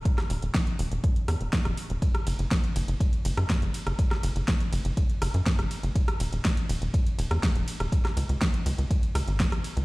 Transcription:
<<
  \new Staff \with { instrumentName = "Analog synth bass" } { \clef bass \time 4/4 \key cis \mixolydian \tempo 4 = 122 r8 e,,16 e,,16 r8 e,,16 e,,16 r8 e,16 e,,16 r16 e,,16 r16 e,,16 | r8 fis,,16 fis,,16 r8 fis,,16 fis,,16 r8 fis,,16 fis,16 r16 fis,,16 r16 fis,,16 | r8 fis,,16 fis,,16 r8 fis,,16 fis,,16 r8 fis,,16 fis,16 r16 fis,,16 r16 fis,,16 | r8 e,,16 e,,16 r8 e,,16 e,,16 r8 e,,16 e,16 r16 e,,16 r16 e,,16 |
r8 cis,16 cis,16 r8 cis,16 cis,16 r8 cis,16 gis,,8 cis,16 r16 cis,16 | }
  \new DrumStaff \with { instrumentName = "Drums" } \drummode { \time 4/4 <hh bd>16 <hh ss sn>16 hho16 hh16 <hh bd sn>16 hh16 hho16 hh16 <hh bd>16 hh16 <hho ss>16 hh16 <hh bd sn>16 <hh ss>16 hho16 hh16 | <hh bd cymr>16 <hh ss>16 <hho cymr>16 hh16 <hh bd cymr sn>16 hh16 <hho cymr>16 hh16 <hh bd cymr>16 hh16 <hho cymr>16 <hh ss>16 <hh bd cymr sn>16 hh16 <hho cymr>16 <hh ss>16 | <hh bd cymr>16 <hh ss sn>16 <hho cymr>16 hh16 <hh bd cymr sn>16 hh16 <hho cymr>16 hh16 <hh bd cymr>16 hh16 <hho cymr ss>16 hh16 <hh bd cymr sn>16 <hh ss>16 <hho cymr>16 hh16 | <hh bd cymr>16 <hh ss>16 <hho cymr>16 hh16 <hh bd cymr sn>16 hh16 <hho cymr>16 hh16 <hh bd cymr>16 hh16 <hho cymr>16 <hh ss>16 <hh bd cymr sn>16 hh16 <hho cymr>16 <hh ss>16 |
<hh bd cymr>16 <hh ss sn>16 <hho cymr>16 hh16 <hh bd cymr sn>16 hh16 <hho cymr>16 hh16 <hh bd cymr>16 hh16 <hho cymr ss>16 hh16 <hh bd cymr sn>16 <hh ss>16 <hho cymr>16 hh16 | }
>>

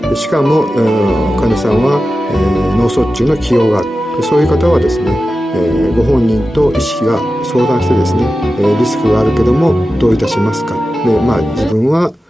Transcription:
<<
  \new Staff \with { instrumentName = "Clean electric guitar" } { \time 4/4 \key g \major \tempo 4 = 143 d''4 b'4 a'8 a'4 g'8 | fis'8 e'4 fis'8 fis'4. r8 | \tuplet 3/2 { r8 c''16 b'8.~ } b'4 a'16 g'8. fis'4 | a'8 e'4. r2 |
d''4 b'4 a'8 a'4 g'8 | fis'8 e'4 fis'8 fis'4. r8 | \tuplet 3/2 { r8 c''16 bes'8.~ } bes'4 a'16 g'4~ g'16 d'8 | }
  \new Staff \with { instrumentName = "String machine" } { \time 4/4 \key g \major << { <g fis' b'>1~ | <g fis' b'>1 | <b e'>1~ | <b e'>1 |
<d c' fis'>1~ | <d c' fis'>1 | <bes d'>1 | } \\ { d'1~ | d'1 | e1~ | e1~ |
e1~ | e1~ | e1 | } >> }
  \new Staff \with { instrumentName = "Detuned saw bass" } { \clef bass \time 4/4 \key g \major g,,8 r2 b,,4 g,,8 | g,,8 r4 d,8 g,,8 r8 b,,8 d,,8 | b,,8 r2 e,4 b,,8 | b,,8 r4 fis,,8 b,,8 r8 a,,8 fis,,8 |
d,8 r2 fis,4 d,8 | d,8 r4 a,,8 d,8 r8 fis,8 c,8 | bes,,8 r2 d,4 bes,,8 | }
>>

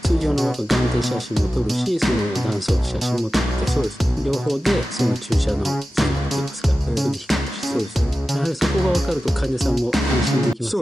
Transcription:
<<
  \new Staff \with { instrumentName = "Detuned saw bass" } { \clef bass \time 4/4 \key cis \minor \tempo 4 = 91 b,,8 b,8 b,,8 b,8 b,,8 b,8 b,,8 b,8 | b,,8 b,8 b,,8 b,8 b,,8 b,8 b,,8 b,8 | cis,8 cis8 cis,8 cis8 cis,8 cis8 cis,8 cis8 | cis,8 cis8 cis,8 cis8 cis,8 cis8 cis,8 cis8 | }
  \new DrumStaff \with { instrumentName = "Drums" } \drummode { \time 4/4 <hh bd tamb>16 <hh tamb>16 <hh tamb>16 <hh tamb>16 <hh sn tamb>16 tamb16 <hh tamb>16 <hh tamb>16 <hh bd tamb>16 tamb16 <hh tamb>16 <hh tamb>16 <hh sn tamb>16 <hh tamb>16 <hh tamb>16 <hh tamb>16 | <hh bd tamb>16 <hh tamb>16 <hh tamb>16 <hh tamb>16 <hh sn tamb>16 tamb16 <hh bd tamb>16 <hh tamb>16 <hh bd tamb>16 tamb16 <hh tamb>16 <hh tamb>16 <hh sn tamb>16 <hh tamb>16 <hh tamb>16 <hh tamb>16 | <hh bd tamb>16 <hh tamb>16 <hh tamb>16 <hh tamb>16 <hh sn tamb>16 tamb16 <hh tamb>16 <hh tamb>16 <hh bd tamb>16 tamb16 <hh tamb>16 <hh tamb>16 <hh sn tamb>16 <hh tamb>16 <hh tamb>16 <hh tamb>16 | <hh bd tamb>16 <hh tamb>16 <hh tamb>16 <hh tamb>16 <hh sn tamb>16 <hh tamb>16 <hh bd tamb>16 <hh tamb>16 <hh bd tamb>16 <hh tamb>16 <hh bd tamb>16 <hh tamb>16 <hh sn tamb tommh>16 <hh tamb tommh>16 <hh tamb>16 <hh tamb toml>16 | }
>>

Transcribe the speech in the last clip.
通常の眼底写真も撮るしその断層写真も撮って、そうですね。両方でその注射の前後って言いますか、えー、それで比較してそうですね。やはりそこが分かると患者さんも安心できますね。